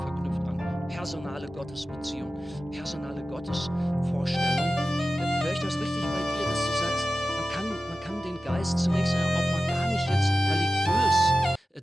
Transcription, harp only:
Already playing: A#1 C#3 F3 G#3 C#5 D#5 F5 G5 G#5 A#5 C6 C#6 F6
0.00 F2
0.29 G#3
0.59 G1 A4 D5 F5 A5
0.92 D2
1.24 G3
1.56 D3
1.89 D2
2.21 G3
2.53 D3
2.83 D2
3.16 G3
3.47 F1 F2
3.92 C3
4.36 G3
4.78 D4
5.20 F4
5.61 D4
6.02 D2
6.45 A2
6.87 C4
7.29 E4
7.70 F4
8.09 E4
8.47 F1 F2
8.89 C3
9.28 C4
9.67 F4
10.07 G2
10.47 G4 A4
10.86 F1 F2
11.27 C3

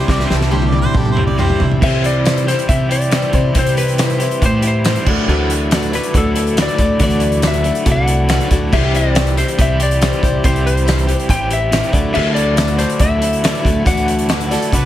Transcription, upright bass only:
0.08 C2
0.31 C2
0.94 C2
1.61 C3
1.82 C3
2.69 C3
3.34 C3
3.55 C3
4.42 A2
5.07 D2
5.28 D2
6.14 D2
6.79 D2
7.00 D2
7.86 C2
8.51 D2
8.73 C2
9.58 C2
10.23 C2
10.45 C2
11.29 A1
11.93 D2
12.15 D2
13.00 D2
13.65 D2
13.86 D2
14.73 C2

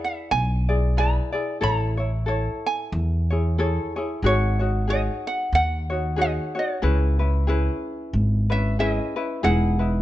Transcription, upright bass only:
0.31 B1
1.62 A1
2.92 E2
4.22 G#1
5.52 D#2
6.83 C#2
8.13 G#1
9.44 E1

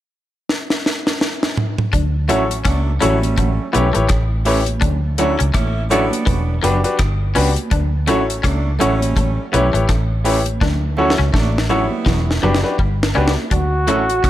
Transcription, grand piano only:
2.29 E4 F#4 A4 C#5
3.01 E4 F#4 A4 C#5
3.73 E4 G4 B4 C#5
3.94 E4 G4 B4 C#5
4.46 E4 G4 B4 C#5
5.19 E4 F#4 A4 C#5
5.91 E4 F#4 A4 C#5
6.63 D4 F#4 G4 B4
6.84 D4 F#4 G4 B4
7.35 D4 F#4 G4 B4
8.08 E4 F#4 A4 C#5
8.80 E4 F#4 A4 C#5
9.53 E4 G4 B4 C#5
9.74 E4 G4 B4 C#5
10.25 E4 G4 B4 C#5
10.98 E4 F#4 A4 C#5
11.69 E4 F#4 A4 C#5
12.43 D4 F#4 G4 B4
12.63 D4 F#4 G4 B4
13.15 D4 F#4 G4 B4
13.88 C#4 E4 F#4 A4

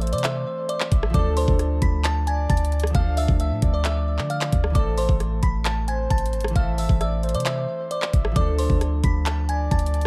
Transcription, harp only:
Already playing: E3 A3 C4 A4
1.10 F3 A3
1.16 D4 A4
2.90 F3 A3
2.96 D4 A4
4.70 E3 A3
4.76 C4 A4
6.50 E3 A3
6.56 C4 A4
8.32 F3 A3
8.38 D4 A4

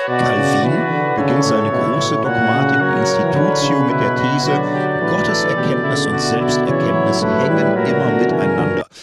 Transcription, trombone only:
0.09 B2
0.36 C#3
0.63 E3
0.91 D3
1.17 C#3
1.45 A2
1.72 B2
1.98 A2
2.26 A#2
2.54 C#3
2.81 F#3
3.21 E3
3.34 D3
3.62 C#3
3.90 B2
4.45 F#3
5.01 E3
5.57 D3
6.67 E3
6.94 F#3
7.21 A3
7.49 G3
7.75 F#3
8.03 D3
8.28 E3
8.57 D3

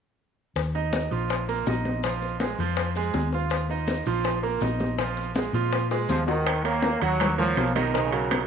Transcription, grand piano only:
0.75 D#4 D#5
1.11 F3 F4
1.49 A#3 A#4
1.68 D#4 D#5
2.05 F3 F4
2.42 G#3 G#4
2.60 F3 F4
2.97 G#3 G#4
3.34 F4 F5
3.70 D#4 D#5
4.07 F3 F4
4.43 A#3 A#4
4.62 D#4 D#5
4.99 F3 F4
5.36 G#3 G#4
5.54 F3 F4
5.92 G#3 G#4
6.28 F#4 F#5
6.65 A#3 A#4 C#5
7.02 F#3 F#4 F#5
7.21 A#3 A#4 C#5
7.38 A#3 A#4 C#5
7.75 D#3 D#4 D#5
7.94 D#3 D#4 D#5
8.13 F#3 F#4 A#4

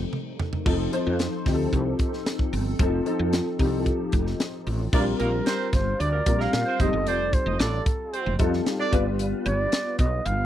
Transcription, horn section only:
4.93 D4 D5
5.20 A#3 A#4
5.45 C4 C5
5.99 D4 D5
6.12 A#3 A#4
6.39 A#3 A#4
6.66 C4 C5
7.07 C4 C5
7.47 D#4 D#5
7.59 D4 D5
8.12 C4 C5
8.80 D4 D5

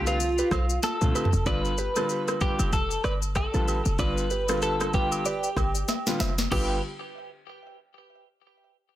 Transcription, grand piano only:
Already playing: D3 A3 C4 F4
1.01 D3 A3 C4 F4
1.46 D3 G3 B3 F4
1.96 D3 G3 B3 F4
2.41 D3 G3 B3 F4
3.54 D3 G3 B3 F4
3.99 D3 G3 B3 F4
4.49 D3 G3 B3 F4
4.93 D3 G3 B3 F4
6.06 D3 G3 B3 F4
6.51 D3 G3 B3 F4

